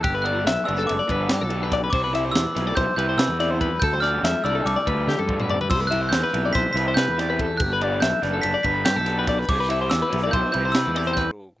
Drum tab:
CC |------------------|x-----------------|------------------|x-----------------|
RD |x-x-x-x-x-x-x-x-x-|--x-x-x-x-x-x-x-x-|x-x-x-x-x-x-------|x-x-x-x-x-x-x-x-x-|
SD |----o-------o---o-|--o-o-o-o---o-o---|--o-o-------o-----|----o---o-o-o-o---|
T1 |------------------|------------------|-------------o----|------------------|
T2 |------------------|------------------|---------------o--|------------------|
FT |------------------|------------------|----------------oo|------------------|
BD |o---------o-----o-|o-------o-------o-|o---------o---o---|o-------o-------o-|

CC |------------------|x-----------------|
RD |x-x-x-x-x-x-x-x-x-|--x-x-x-x-x-x-x-x-|
SD |----o-o-----o-o-o-|----o-------o---o-|
T1 |------------------|------------------|
T2 |------------------|------------------|
FT |------------------|------------------|
BD |o---------o-----o-|o-------o-------o-|